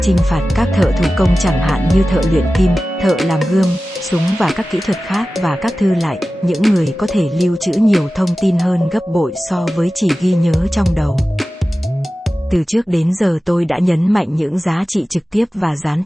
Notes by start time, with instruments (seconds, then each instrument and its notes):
Already playing: 808-style bass C2, string section E3 C#4, clean electric guitar E3 G#3 C#4 D#4, grand piano C5, soft synth lead C5
0.18 808-style bass F#1, string section F#3 C#4 A4, clean electric guitar F#3, grand piano C#5, kick, closed hi-hat
0.39 clean electric guitar A3, soft synth lead C#5
0.50 808-style bass F#2, grand piano C5, kick, closed hi-hat
0.61 clean electric guitar C#4
0.71 grand piano E5
0.82 808-style bass F#1, clean electric guitar F#4, soft synth lead D#5, kick, cross-stick, closed hi-hat
0.93 grand piano D#5
1.04 808-style bass F#2, grand piano D#5, soft synth lead E5, clean electric guitar F#5, snare, clap
1.15 808-style bass F#1
1.26 808-style bass F#1, clean electric guitar F#4, kick
1.37 closed hi-hat
1.47 clean electric guitar C#4, grand piano E5, soft synth lead F#5, closed hi-hat
1.68 clean electric guitar A3, soft synth lead D#5, grand piano F#5, cross-stick, closed hi-hat
1.90 808-style bass F#1, clean electric guitar F#3, grand piano C#5, kick, closed hi-hat
2.12 clean electric guitar A3
2.23 grand piano C5, closed hi-hat
2.33 808-style bass C#2, clean electric guitar C#4, soft synth lead E5
2.44 grand piano E5
2.55 808-style bass F#1, clean electric guitar F#4, soft synth lead F#5, kick, cross-stick, closed hi-hat
2.66 grand piano D#5
2.76 grand piano C#5, clean electric guitar F#5, snare
2.98 clean electric guitar F#4, soft synth lead C#5
3.09 closed hi-hat
3.20 clean electric guitar C#4, snare, clap, closed hi-hat
3.31 closed hi-hat
3.41 clean electric guitar A3, grand piano C5, cross-stick, open hi-hat
3.63 grand piano C#5, closed hi-hat, downlifter
3.95 grand piano C5, closed hi-hat
4.17 grand piano E5
4.28 closed hi-hat
4.39 grand piano D#5
4.49 grand piano D#5, snare, clap
4.82 closed hi-hat
4.93 grand piano E5, closed hi-hat
5.14 grand piano F#5, closed hi-hat
5.36 grand piano C#5, closed hi-hat
5.68 grand piano C5, closed hi-hat
5.90 grand piano E5
6.01 closed hi-hat
6.11 grand piano D#5
6.22 grand piano C#5, snare
6.55 closed hi-hat
6.65 snare, clap, closed hi-hat
6.76 closed hi-hat
6.87 grand piano C5, closed hi-hat
7.08 grand piano C#5, closed hi-hat
7.41 grand piano C5, closed hi-hat
7.62 grand piano E5
7.73 closed hi-hat
7.84 grand piano D#5
7.95 grand piano D#5, snare, clap
8.27 closed hi-hat
8.38 grand piano E5, closed hi-hat
8.59 grand piano F#5, closed hi-hat
8.81 grand piano C#5
9.13 grand piano C5
9.35 grand piano E5
9.56 grand piano D#5
9.67 grand piano C#5, snare
10.10 snare, clap
10.32 grand piano C5
10.53 808-style bass C#2, grand piano C#5, kick, closed hi-hat
10.75 808-style bass D#2
10.86 808-style bass C#2, grand piano C5, kick, closed hi-hat
11.08 808-style bass C#3, grand piano E5
11.18 808-style bass G#2, kick, closed hi-hat
11.30 grand piano D#5
11.40 grand piano D#5, snare, clap
11.61 808-style bass C#2, kick
11.72 closed hi-hat
11.83 808-style bass C#3, grand piano E5, closed hi-hat
12.04 grand piano F#5, closed hi-hat
12.26 808-style bass C#2, grand piano C#5, kick, closed hi-hat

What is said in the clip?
chinh phạt, các thợ thủ công chẳng hạn như thợ luyện kim, thợ làm gươm, súng và các kỹ thuật khác và các thư lại, những người có thể lưu trữ nhiều thông tin hơn gấp bội so với chỉ ghi nhớ trong đầu. Từ trước đến giờ tôi đã nhấn mạnh những giá trị trực tiếp và gián